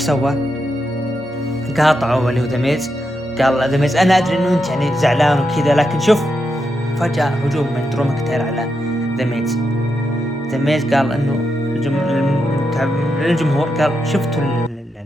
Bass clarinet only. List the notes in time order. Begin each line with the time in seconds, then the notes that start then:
4.17 F#3
4.66 E3
6.13 D#3
6.59 C#3
8.03 D#3
9.00 C#3
11.90 F#3
12.42 E3
13.87 D#3
14.36 E3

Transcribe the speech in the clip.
سوى؟ قاطعوا اللي هو ذا ميز قال ذا ميز أنا أدري إنه أنت يعني زعلان وكذا لكن شوف فجأة هجوم من درو على ذا ميز ذا ميز قال إنه للجمهور قال شفتوا